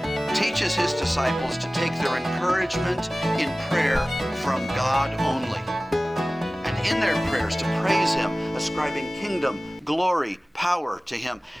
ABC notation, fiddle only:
X:1
M:4/4
L:1/8
Q:1/4=245
K:A
V:1 name="Fiddle"
f e d c d c B _B | G F E D E G B G- | G4 z4 | z d e =f e d ^f =g |
g f e d e c d =c | c z6 z | z4 B E G B | c d e =f e A z2 |
A8- | A8 |]